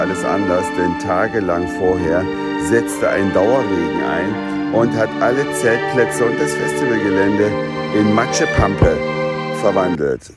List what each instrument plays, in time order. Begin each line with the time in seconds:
Already playing: double bass section F2, harp F3 A3 A4, french horn section A3 D4, viola section D4 A4, clarinet F4, cello section A4, violin section D5 A5, oboe F5
0.36 harp D5
0.58 harp A4, flute A5
1.04 harp A3, flute G5
1.51 harp A3, clarinet F4, cello section A4, flute F5, violin section A5
1.75 harp A#3
1.97 timpani G2, double bass section G2, harp G2, french horn section G3, viola section D4 G4, clarinet G4, cello section A#4, violin section D5 A#5, oboe G5
2.21 harp D3
2.44 harp G3
2.89 clarinet A4, cello section C5, harp D5, violin section C6
3.13 clarinet F4, harp G4, cello section A4, violin section A5
3.35 clarinet G4, viola section A#4, cello section A#4, harp D5, violin section A#5
3.82 harp G3
4.05 harp D3
4.28 harp G3, clarinet D4, cello section F4, violin section F5
4.51 harp D3
4.72 double bass section D2, timpani D3, french horn section A3 D5, clarinet D4, cello section F#4, viola section A4 D5, violin section D5 F#5, oboe A5
5.41 clarinet F#4, cello section A4, harp D5, violin section A5
5.64 clarinet D#4, cello section G4, violin section G5
5.87 harp D5
6.08 viola section D4 A4, clarinet F#4, cello section A4, violin section D5 A5, oboe A5
6.31 harp D5
6.53 harp D4
6.96 harp D4, clarinet G4, cello section A#4, violin section A#5
7.20 harp A3
7.40 double bass section D#2, harp D#3, french horn section A#3 D#4, viola section A#3 G4, clarinet G4, cello section C5, violin section G5 C6
7.64 harp D#4
7.86 harp G3
8.08 harp G4
8.30 harp A#4, clarinet A#4, cello section D5, violin section D6
8.53 clarinet G4, harp G4, cello section A#4, violin section A#5
8.75 viola section A#3 G4, clarinet G4, harp A#4, cello section C5, violin section G5 C6, oboe G5
8.99 harp G4
9.22 harp G3
9.45 harp D#4
9.68 harp G3, clarinet G4, cello section A#4, violin section A#5
9.92 clarinet D4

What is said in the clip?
alles anders, denn tagelang vorher setzte ein Dauerregen ein und hat alle Zeltplätze und das Festivalgelände in Matschepampe verwandelt.